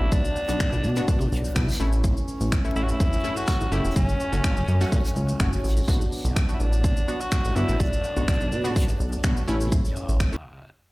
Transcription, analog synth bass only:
0.01 0.09 A1 medium
0.12 0.29 B1 loud
0.49 0.57 B1 medium
0.73 0.86 B1 medium
0.84 1.01 B2 loud
1.32 1.49 B1 medium
1.56 1.73 B1 loud
1.80 2.14 A1 loud
2.41 2.58 A1 medium
2.76 2.93 A1 medium
3.00 3.17 E1 loud
3.61 3.69 A1 medium
3.72 3.81 F#1 loud
3.85 3.93 E1 medium
3.96 4.13 F#1 loud
4.33 4.41 F#1 loud
4.57 4.65 F#1 loud
4.68 4.85 F#2 loud
5.16 5.33 C#2 medium
5.40 5.57 F#1 medium
5.64 5.81 A1 medium
5.88 6.05 B1 loud
6.25 6.42 B1 medium
6.60 6.86 A1 medium
6.84 7.01 B1 loud
7.45 7.53 A1 loud
7.56 7.65 G1 medium
7.69 7.77 A1 loud
7.80 7.97 B1 loud
8.17 8.25 B1 loud
8.41 8.54 B1 medium
8.52 8.69 B2 loud
9.00 9.17 B1 medium
9.24 9.41 B1 medium
9.48 9.82 A1 loud
10.09 10.26 A1 medium

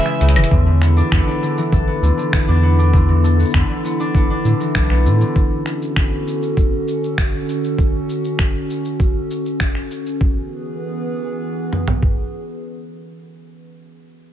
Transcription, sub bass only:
0.21 0.38 C#2 loud
0.36 0.45 E1 loud
0.51 1.02 E2 loud
1.12 1.21 E2 medium
1.72 1.81 B1 medium
2.02 2.11 D2 medium
2.48 3.44 E2 medium
3.54 3.63 E2 medium
4.45 4.54 A2 medium
4.75 5.07 B1 medium
5.05 5.24 A2 loud

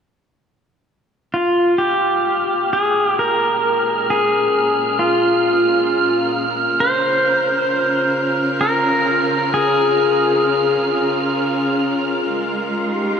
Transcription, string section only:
1.35 6.81 A#2 medium
2.06 6.81 G#3 medium
2.81 12.30 C#4 medium
3.08 13.19 A#4 medium
6.81 12.30 C#3 medium
7.60 13.19 F4 medium
12.29 13.19 G#3 medium
12.85 13.19 D#4 medium
12.93 13.19 G4 medium

